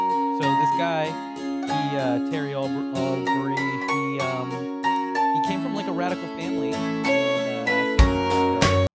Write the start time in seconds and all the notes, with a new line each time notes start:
Already playing: F#3 C#4 A#5
0.09 C#4 F#4 A#4
0.41 C#3 G#3 C#4 F4 G#4 A#5
0.72 C#4 F4 G#4
1.04 G#3 C#4 F4 G#4
1.36 C#4 F4 G#4
1.63 F#5
1.67 C#3 G#3 C#4 F4 G#4 G#5
1.99 C#4 F4 G#4
2.31 G#3 C#4 F4 G#4
2.62 C#4 F4 G#4
2.95 F#3 C#4 F#4 A#4
3.25 C#4 F#4 A#4 A#5
3.57 F#3 C#4 F#4 A#4 B5
3.81 B5
3.88 C#4 F#4 A#4 C#6
4.20 F#3 C#4 F#4 A#4 C#6
4.50 C#4 F#4 A#4
4.83 F#3 C#4 F#4 A#4 A#5
5.15 C#4 F#4 A#4 A5
5.45 A2 E3 A3 C#4 E4 A4
5.76 A3 C#4 E4 A4
6.08 A3 C#4 E4 A4
6.41 A3 C#4 E4 A4
6.72 A2 E3 A3 C#4 E4 A4
7.04 A3 C#4 E4 A4 C#5 C#6
7.35 A3 C#4 E4 A4
7.66 A3 C#4 E4 A4 B4 B5
7.98 F#1 F#2 F#3 A#3 C#4 F#4 A#4 C#5 A#5, kick, snare
8.30 F#3 A#3 C#4 F#4 A#4 D#5, snare, tambourine
8.61 F#2 F#3 A#3 C#4 F#4 A#4 C#5 C#6, snare, clap, tambourine